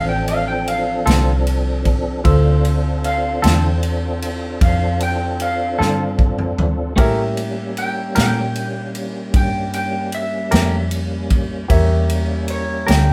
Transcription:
Already playing: fingered electric bass A1, tonewheel organ F3 C4 D4 A4, upright piano F4 A4 C5 E6
0.09 electric slide guitar G5
0.28 electric slide guitar F5, ride
0.48 electric slide guitar G5
0.67 electric slide guitar F5, ride
1.06 fingered electric bass C2, clean electric guitar D3 C4 F4 A4, snare, ride
1.47 ride
1.85 kick, ride
2.24 fingered electric bass D2, tonewheel organ C4 D4 F4 A4, upright piano F4 A4 C5 E6, kick, ride
2.65 ride
3.04 electric slide guitar F5, ride
3.42 fingered electric bass E2, clean electric guitar D3 C4 F4 A4, electric slide guitar G5, snare, ride
3.83 ride
4.22 ride
4.61 fingered electric bass F2, electric slide guitar F5, kick, ride
5.00 electric slide guitar G5, ride
5.40 electric slide guitar F5, ride
5.79 fingered electric bass G2, clean electric guitar D3 C4 F4 A4, snare
6.19 kick
6.39 mid tom
6.58 floor tom
6.96 fingered electric bass A2, tonewheel organ G3 A#3 C#4, clean electric guitar A3 C#4 G4 A#4, upright piano G4 A#4 C#5 E5, kick, ride
7.37 ride
7.77 electric slide guitar G5, ride
8.15 fingered electric bass A#2, clean electric guitar A3 C#4 G4 A#4, electric slide guitar G5, snare, ride
8.55 ride
8.95 ride
9.34 fingered electric bass G2, electric slide guitar G5, kick, ride
9.73 electric slide guitar G5, ride
10.12 electric slide guitar E5, ride
10.51 fingered electric bass F2, clean electric guitar A3 C#4 G4 A#4, snare, ride
10.91 ride
11.30 kick, ride
11.68 fingered electric bass E2, tonewheel organ G3 A#3 C#4, upright piano G4 A#4 C#5 E5, kick, ride
12.09 ride
12.48 electric slide guitar C#5, ride
12.87 fingered electric bass D2, clean electric guitar A3 C#4 G4 A#4, electric slide guitar G5, ride
12.91 snare

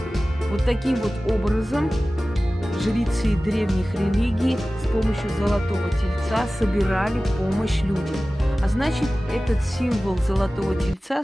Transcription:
Already playing: fingered electric bass E2, tonewheel organ F3 A3 C4 A4, saxophone section A3 C4 F4 A4
0.05 upright piano A3 C4 F4 G4
0.14 fingered electric bass D2, kick, snare, closed hi-hat
0.40 upright piano A3 C4 F4 A4, saxophone section A4, closed hi-hat
0.59 fingered electric bass C2, saxophone section F4 A4 C5, kick, closed hi-hat
0.84 upright piano A3 C4 F4 B4, closed hi-hat
0.93 upright piano A3 C4 F4 A4, snare
1.03 fingered electric bass A1, snare, closed hi-hat
1.28 upright piano A3 C4 F4 A4, kick, closed hi-hat
1.47 fingered electric bass A#1, upright piano A#2, tonewheel organ F3 A#3 D4 G#4, kick, closed hi-hat
1.72 fingered electric bass D#2, upright piano A#3 D4 F4 G#4, closed hi-hat
1.81 upright piano A#3 D4 F4 G#4
1.91 fingered electric bass D2, kick, snare, closed hi-hat
2.17 upright piano A#3 D4 F4 A#4, closed hi-hat
2.36 fingered electric bass F2, clean electric guitar F4 G#4, kick, closed hi-hat
2.61 upright piano A#3 D4 F4 G#4, clean electric guitar A#4, closed hi-hat
2.70 upright piano A#3 D4 F4 A#4, snare
2.80 fingered electric bass A#1, clean electric guitar F4 G#4, snare, closed hi-hat
3.06 upright piano A#3 D4 F4 A#4, kick, closed hi-hat
3.25 fingered electric bass D#2, upright piano D#3, tonewheel organ F#3 A#3 D#4 A#4, kick, closed hi-hat
3.50 fingered electric bass F2, upright piano A#3 D#4 F#4 A#4, closed hi-hat
3.59 upright piano A#3 D#4 F#4 A#4
3.69 fingered electric bass F#2, kick, snare, closed hi-hat
3.94 fingered electric bass D#2, upright piano A#3 D#4 F#4 G#4, closed hi-hat
4.14 fingered electric bass F2, tonewheel organ F3 C4 D#4 G4, kick, closed hi-hat
4.19 tonewheel organ A4
4.39 upright piano C4 D#4 F4 A4, closed hi-hat
4.48 upright piano C4 D#4 F4 G4, snare
4.58 fingered electric bass A1, saxophone section C4 D#4 G4, snare, closed hi-hat
4.83 upright piano C4 D#4 F4 A4, kick, snare, closed hi-hat
5.02 fingered electric bass A#1, upright piano A#2, tonewheel organ F3 A#3 C#4 A#4, saxophone section D4 F4 G#4, string section A#4 D5 F5 A#5, kick, closed hi-hat
5.08 tonewheel organ D4
5.28 fingered electric bass D2, upright piano A#3 D4 F4 A#4, closed hi-hat
5.37 upright piano A#3 D4 F4 A#4
5.47 fingered electric bass F2, saxophone section D4 F4 A#4, kick, snare, closed hi-hat
5.73 upright piano A#3 D4 F4 G#4, closed hi-hat
5.92 fingered electric bass D2, saxophone section F4 A#4 D5, kick, closed hi-hat
6.17 upright piano A#3 D4 F4 G#4, closed hi-hat
6.25 upright piano A#3 D4 F4 G#4, snare
6.36 fingered electric bass A1, snare, closed hi-hat
6.61 upright piano A#3 D4 F4 A#4, kick, closed hi-hat
6.80 fingered electric bass A#1, upright piano A#2, tonewheel organ F#3 A#3 D#4 A#4, saxophone section D#4 F#4 A#4, string section D#5 F#5 A#5, kick, closed hi-hat
7.06 fingered electric bass G#1, upright piano A#3 D#4 F#4 A#4, saxophone section A#3 D#4 F#4, closed hi-hat
7.15 upright piano A#3 D#4 F#4 G#4
7.25 fingered electric bass F#1, kick, snare, closed hi-hat
7.50 upright piano A#3 D#4 F#4 G#4, closed hi-hat
7.68 fingered electric bass D#2, upright piano D#3, tonewheel organ F#3 C#4 D#4 A#4, string section C#5 D#5 G5 A#5, kick, closed hi-hat
7.74 tonewheel organ G3
7.95 upright piano C#4 D#4 G4 A#4, closed hi-hat
8.04 upright piano C#4 D#4 G4 A#4, snare
8.14 fingered electric bass C#2, snare, closed hi-hat
8.39 upright piano C#4 D#4 G4 C5, kick, snare, closed hi-hat
8.57 fingered electric bass G#1, upright piano G#2, tonewheel organ G#3 B3 D#4 A#4, string section B4 G#5 B5, kick, closed hi-hat
8.64 tonewheel organ B4
8.83 fingered electric bass A#1, upright piano B3 D#4 G#4 B4, closed hi-hat
8.93 upright piano B3 D#4 G#4 B4
9.02 fingered electric bass G#1, tonewheel organ F#4 D#5, kick, snare, closed hi-hat
9.28 upright piano B3 D#4 G#4 B4, tonewheel organ B4 G#5, closed hi-hat
9.45 fingered electric bass F1, tonewheel organ F3 C4 D#4 G4, string section C5 F5 A5, kick, closed hi-hat
9.51 tonewheel organ A4
9.73 upright piano C5 F5, closed hi-hat
9.91 fingered electric bass A1, tonewheel organ G4, upright piano A4 D#5, snare, closed hi-hat
10.17 tonewheel organ C4 A4, upright piano G4 C5, kick, closed hi-hat
10.35 fingered electric bass A#1, upright piano A#2, tonewheel organ F3 A#3 D4 A4, string section A#4 D5 A#5, kick, closed hi-hat
10.41 tonewheel organ A#4
10.61 fingered electric bass D2, upright piano A#3 D4 F4 A#4, closed hi-hat
10.70 upright piano A#3 D4 F4 A#4
10.80 fingered electric bass D#2, kick, snare, closed hi-hat

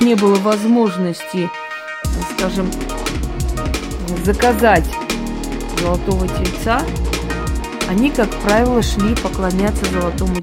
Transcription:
Already playing: string section F#3 D#4 F4 G#4, ambient pad F#3 D#4 F5, riser
0.01 snare, closed hi-hat, shaker
0.10 closed hi-hat
0.18 synth stab D#4 A#4 D#5, snare, closed hi-hat
0.27 shaker
0.35 snare, closed hi-hat, shaker
0.52 snare, closed hi-hat
0.86 synth stab D#4 A#4 D#5
1.20 synth stab D#4 A#4 D#5
1.37 synth stab D#4 A#4 D#5
1.54 synth stab D#4 A#4 D#5
1.71 synth stab D#4 A#4 D#5
1.88 synth stab D#4 A#4 D#5
2.04 wobble bass D#1, string section D#3 A#3 F4 F#4, kick, closed hi-hat, crash, ride, shaker
2.13 closed hi-hat, ride, shaker
2.22 synth stab D#4 A#4 D#5, closed hi-hat, ride, shaker
2.30 snare
2.39 wobble bass D#1, snare, closed hi-hat, open hi-hat, shaker
2.55 closed hi-hat, ride, shaker
2.64 snare
2.72 closed hi-hat, ride, shaker
2.81 snare, closed hi-hat
2.89 synth stab D#4 A#4 D#5, closed hi-hat, ride
2.98 snare, shaker
3.06 snare, closed hi-hat, ride, shaker
3.15 kick, snare, ride
3.23 wobble bass F1, closed hi-hat, ride
3.40 kick, closed hi-hat, ride, shaker
3.49 closed hi-hat, shaker
3.57 synth stab D#4 A#4 D#5, closed hi-hat, ride, shaker
3.66 kick, snare
3.74 wobble bass F#1, snare, closed hi-hat, ride, shaker
3.83 snare
3.91 kick, snare, closed hi-hat, ride, shaker
3.99 snare, shaker
4.08 closed hi-hat, ride, shaker
4.17 snare, closed hi-hat
4.25 wobble bass C#2, kick, closed hi-hat, ride
4.33 snare, shaker
4.42 snare, closed hi-hat, ride, shaker
4.50 synth stab D#4 A#4 D#5, closed hi-hat, ride
4.59 closed hi-hat, ride, zap
4.76 wobble bass D#1, string section G#4, kick, closed hi-hat, ride, shaker
4.84 closed hi-hat, ride, shaker
4.93 synth stab D#4 A#4 D#5, closed hi-hat, ride, shaker
5.01 snare
5.10 wobble bass D#1, snare, closed hi-hat, open hi-hat, shaker
5.27 closed hi-hat, ride, shaker
5.35 snare
5.44 closed hi-hat, ride, shaker
5.52 snare, closed hi-hat
5.60 closed hi-hat, ride
5.69 snare, shaker
5.77 snare, closed hi-hat, ride, shaker
5.86 kick, snare, ride
5.94 wobble bass F1, closed hi-hat, ride
6.11 kick, closed hi-hat, ride, shaker
6.20 closed hi-hat, shaker
6.28 synth stab D#4 A#4 D#5, closed hi-hat, ride, shaker
6.37 kick
6.45 wobble bass D#1, snare, closed hi-hat, ride, shaker
6.54 snare
6.62 kick, snare, closed hi-hat, ride, shaker
6.71 snare, shaker
6.79 wobble bass A#1, closed hi-hat, ride, shaker
6.88 snare, closed hi-hat
6.96 kick, closed hi-hat, ride
7.05 snare, shaker
7.13 snare, closed hi-hat, ride, shaker
7.22 closed hi-hat, ride
7.30 synth stab D#4 A#4 D#5, snare, closed hi-hat, open hi-hat
7.47 wobble bass D#1, string section F#4, kick, closed hi-hat, ride, shaker
7.55 closed hi-hat, ride, shaker
7.64 synth stab D#4 A#4 D#5, closed hi-hat, ride, shaker
7.72 snare
7.81 wobble bass D#1, snare, closed hi-hat, open hi-hat, shaker
7.98 closed hi-hat, ride, shaker
8.06 snare
8.15 closed hi-hat, ride, shaker
8.23 snare, closed hi-hat
8.32 synth stab D#4 A#4 D#5, closed hi-hat, ride
8.40 snare, shaker
8.49 snare, closed hi-hat, ride, shaker
8.57 kick, snare, ride
8.66 wobble bass F1, closed hi-hat, ride
8.83 kick, closed hi-hat, ride, shaker
8.91 closed hi-hat, shaker
9.00 synth stab D#4 A#4 D#5, closed hi-hat, ride, shaker
9.08 kick, snare
9.16 wobble bass F#1, snare, closed hi-hat, ride, shaker
9.25 snare
9.33 kick, snare, closed hi-hat, ride, shaker
9.42 snare, shaker
9.50 closed hi-hat, ride, shaker
9.59 snare, closed hi-hat
9.67 wobble bass C#2, kick, closed hi-hat, ride
9.76 snare, shaker
9.84 snare, closed hi-hat, ride, shaker
9.93 synth stab D#4 A#4 D#5, closed hi-hat, ride
10.01 closed hi-hat, ride
10.18 wobble bass D#1, string section A#4, kick, closed hi-hat, ride, shaker
10.27 closed hi-hat, ride, shaker
10.35 synth stab D#4 A#4 D#5, closed hi-hat, ride, shaker

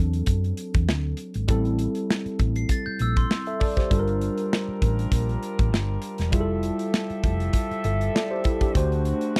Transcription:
Already playing: fingered electric bass E2, tine electric piano F#3 C4 D4 A4
0.14 closed hi-hat
0.26 fingered electric bass F#2, kick, closed hi-hat
0.44 closed hi-hat
0.57 closed hi-hat
0.74 fingered electric bass E2, kick, closed hi-hat
0.89 fingered electric bass D2, snare
1.17 closed hi-hat
1.34 fingered electric bass G#1, closed hi-hat
1.48 fingered electric bass A1, tine electric piano G3 C4 E4 A4, kick, closed hi-hat
1.65 closed hi-hat
1.79 closed hi-hat
1.95 closed hi-hat
2.11 snare
2.26 muted fingered electric bass stroke, closed hi-hat
2.39 fingered electric bass A1, kick, closed hi-hat
2.56 glockenspiel C7, closed hi-hat
2.69 glockenspiel A6, kick, closed hi-hat
2.86 glockenspiel G6, muted fingered electric bass stroke
2.99 fingered electric bass A#1, glockenspiel E6, closed hi-hat
3.16 glockenspiel C6, kick, closed hi-hat
3.31 snare
3.46 tine electric piano A4 E5, closed hi-hat
3.60 tine electric piano A4 D5, kick, open hi-hat
3.77 tine electric piano G4 C5, kick, snare, closed hi-hat
3.90 fingered electric bass G1, tine electric piano G3 D4 F4 A4, french horn section G3 D4 F4 A#4, kick, closed hi-hat
3.99 tine electric piano A#4
4.08 closed hi-hat
4.21 closed hi-hat
4.38 closed hi-hat
4.53 snare
4.68 muted fingered electric bass stroke
4.82 fingered electric bass A1, kick, closed hi-hat
4.99 closed hi-hat
5.12 fingered electric bass A#1, kick, closed hi-hat
5.29 closed hi-hat
5.43 closed hi-hat
5.59 fingered electric bass A1, kick, closed hi-hat
5.72 fingered electric bass G1, snare
6.02 closed hi-hat
6.18 fingered electric bass E1, snare, closed hi-hat
6.31 fingered electric bass F1, french horn section F3 G4 A4 E5, tine electric piano G3 E4 F4 G#4, kick, closed hi-hat
6.40 tine electric piano A4
6.63 closed hi-hat
6.79 closed hi-hat
6.94 snare
7.10 muted fingered electric bass stroke, closed hi-hat
7.23 fingered electric bass F1, kick, closed hi-hat
7.40 closed hi-hat
7.53 kick, closed hi-hat
7.71 muted fingered electric bass stroke, closed hi-hat
7.84 fingered electric bass G1, tine electric piano A4 E5, closed hi-hat
8.01 closed hi-hat
8.15 tine electric piano A4 D5, snare
8.31 tine electric piano G4 C5
8.44 tine electric piano E4 A4, kick, closed hi-hat
8.61 tine electric piano D4 G4, kick, closed hi-hat
8.74 fingered electric bass D2, french horn section D3 A3 C4 F#4, tine electric piano A3 D4 F#4 C5, kick, closed hi-hat
8.92 closed hi-hat
9.05 closed hi-hat
9.21 closed hi-hat
9.36 snare

